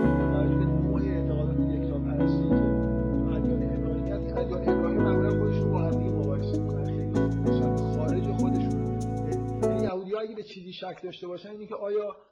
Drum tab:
SH |x-xxxxxxxxxxxxxx|xxxxxxxxxxxxxxxx|xxxxxxxxxxxxxxxx|xxxxxxxxxxxxxxxx|